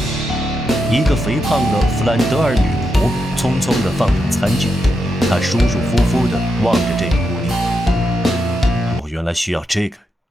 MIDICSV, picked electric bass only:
0, 0, Header, 1, 2, 480
1, 0, Start_track
1, 0, Tempo, 756620
1, 1875, Time_signature, 4, 2, 24, 8
1, 5706, End_track
2, 0, Start_track
2, 0, Title_t, "Picked electric bass"
2, 0, Program_c, 0, 34
2, 0, Note_on_c, 0, 26, 106
2, 132, Note_off_c, 0, 26, 0
2, 181, Note_on_c, 0, 26, 87
2, 364, Note_off_c, 0, 26, 0
2, 419, Note_on_c, 0, 26, 80
2, 602, Note_off_c, 0, 26, 0
2, 672, Note_on_c, 0, 33, 85
2, 851, Note_off_c, 0, 33, 0
2, 898, Note_on_c, 0, 26, 83
2, 1082, Note_off_c, 0, 26, 0
2, 1148, Note_on_c, 0, 26, 88
2, 1328, Note_off_c, 0, 26, 0
2, 1384, Note_on_c, 0, 33, 89
2, 1566, Note_off_c, 0, 33, 0
2, 1627, Note_on_c, 0, 29, 83
2, 1807, Note_off_c, 0, 29, 0
2, 1866, Note_on_c, 0, 30, 94
2, 2047, Note_off_c, 0, 30, 0
2, 2106, Note_on_c, 0, 30, 98
2, 2287, Note_off_c, 0, 30, 0
2, 2353, Note_on_c, 0, 30, 94
2, 2531, Note_off_c, 0, 30, 0
2, 2588, Note_on_c, 0, 39, 82
2, 2768, Note_off_c, 0, 39, 0
2, 2825, Note_on_c, 0, 30, 88
2, 3006, Note_off_c, 0, 30, 0
2, 3067, Note_on_c, 0, 30, 87
2, 3247, Note_off_c, 0, 30, 0
2, 3305, Note_on_c, 0, 42, 96
2, 3486, Note_off_c, 0, 42, 0
2, 3551, Note_on_c, 0, 39, 86
2, 3730, Note_off_c, 0, 39, 0
2, 3792, Note_on_c, 0, 34, 98
2, 3970, Note_off_c, 0, 34, 0
2, 4026, Note_on_c, 0, 34, 91
2, 4206, Note_off_c, 0, 34, 0
2, 4268, Note_on_c, 0, 34, 83
2, 4448, Note_off_c, 0, 34, 0
2, 4513, Note_on_c, 0, 41, 84
2, 4691, Note_off_c, 0, 41, 0
2, 4746, Note_on_c, 0, 34, 95
2, 4926, Note_off_c, 0, 34, 0
2, 4989, Note_on_c, 0, 34, 99
2, 5168, Note_off_c, 0, 34, 0
2, 5226, Note_on_c, 0, 41, 87
2, 5406, Note_off_c, 0, 41, 0
2, 5474, Note_on_c, 0, 46, 74
2, 5651, Note_off_c, 0, 46, 0
2, 5706, End_track
0, 0, End_of_file